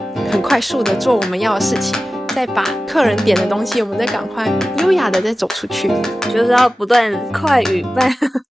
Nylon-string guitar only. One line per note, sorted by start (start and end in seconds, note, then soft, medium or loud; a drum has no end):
0.00 0.15 G3 soft
0.00 0.15 C4 soft
0.00 0.15 D4 soft
0.00 0.14 G4 soft
0.15 0.32 F2 medium
0.15 0.33 C3 medium
0.15 0.33 D#3 medium
0.15 0.33 G#3 medium
0.15 0.33 C4 medium
0.15 0.31 F4 medium
0.33 0.50 D#3 soft
0.33 0.50 G#3 soft
0.33 0.50 C4 soft
0.33 0.50 F4 soft
0.51 muted nylon-string guitar stroke medium
0.70 0.87 D#3 soft
0.70 0.87 G#3 soft
0.70 0.87 C4 soft
0.70 0.86 F4 soft
0.87 1.04 F2 medium
0.87 1.04 C3 medium
0.87 1.04 D#3 medium
0.87 1.05 G#3 medium
0.87 1.04 C4 medium
0.87 1.04 F4 medium
1.05 1.21 D#3 soft
1.05 1.22 G#3 soft
1.05 1.21 C4 soft
1.05 1.22 F4 soft
1.22 muted nylon-string guitar stroke medium
1.40 1.58 D#3 soft
1.40 1.58 G#3 soft
1.40 1.58 C4 soft
1.40 1.57 F4 medium
1.59 1.94 G2 medium
1.59 1.94 C3 medium
1.59 1.93 G3 medium
1.59 1.94 C4 medium
1.59 1.94 D4 medium
1.59 1.95 G4 medium
1.94 2.11 G3 medium
1.94 2.12 C4 medium
1.94 2.12 D4 medium
1.94 2.11 G4 medium
2.13 2.29 G3 soft
2.13 2.30 C4 soft
2.13 2.30 D4 soft
2.13 2.29 G4 soft
2.30 muted nylon-string guitar stroke medium
2.48 2.66 G3 soft
2.48 2.65 C4 soft
2.48 2.65 D4 soft
2.48 2.65 G4 medium
2.67 3.02 G3 soft
2.67 3.02 C4 soft
2.67 3.01 D4 soft
2.67 3.01 G4 soft
3.02 3.37 G#2 medium
3.02 3.37 D#3 medium
3.02 3.37 G#3 medium
3.02 3.37 C4 medium
3.02 3.38 D#4 medium
3.02 3.38 G#4 medium
3.39 3.55 G#3 medium
3.39 3.55 C4 medium
3.39 3.55 D#4 medium
3.39 3.55 G#4 medium
3.56 3.73 G#3 soft
3.56 3.73 C4 soft
3.56 3.73 D#4 soft
3.56 3.73 G#4 soft
3.74 muted nylon-string guitar stroke medium
3.92 4.09 G#3 soft
3.92 4.09 C4 soft
3.92 4.09 D#4 soft
3.92 4.08 G#4 medium
4.09 4.45 G#3 soft
4.09 4.44 C4 soft
4.09 4.44 D#4 soft
4.09 4.44 G#4 medium
4.45 4.62 G2 medium
4.45 4.62 C3 medium
4.45 4.62 G3 medium
4.45 4.62 C4 medium
4.45 4.62 D4 medium
4.45 4.62 G4 medium
4.63 4.79 G3 soft
4.63 4.80 C4 soft
4.63 4.80 D4 soft
4.63 4.80 G4 soft
4.80 4.97 G3 medium
4.80 4.98 C4 medium
4.80 4.98 D4 medium
4.80 4.97 G4 medium
4.99 5.15 G3 soft
4.99 5.15 C4 soft
4.99 5.16 D4 soft
4.99 5.15 G4 medium
5.16 muted nylon-string guitar stroke medium
5.70 5.88 G3 soft
5.70 5.87 C4 soft
5.70 5.87 D4 medium
5.70 5.87 G4 medium
5.88 6.04 F2 medium
5.88 6.05 C3 medium
5.88 6.05 D#3 medium
5.88 6.05 G#3 medium
5.88 6.05 C4 medium
5.88 6.04 F4 medium
6.06 6.22 D#3 soft
6.06 6.23 G#3 soft
6.06 6.23 C4 soft
6.06 6.22 F4 soft
6.23 6.40 D#3 soft
6.23 6.41 G#3 medium
6.23 6.41 C4 medium
6.23 6.40 F4 medium
6.41 6.59 D#3 soft
6.41 6.59 G#3 soft
6.41 6.58 C4 soft
6.41 6.58 F4 soft
6.60 muted nylon-string guitar stroke medium
7.12 7.30 G3 soft
7.12 7.30 C4 soft
7.12 7.30 D4 soft
7.12 7.29 G4 soft
7.30 8.10 G2 medium
7.30 7.83 G4 soft
7.65 8.10 D3 medium
7.84 8.10 F4 medium
8.01 8.10 G3 soft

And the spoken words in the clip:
很快速的做我们要的事情，再把客人点的东西，我们再赶快优雅的再走出去，就是要不断快与慢，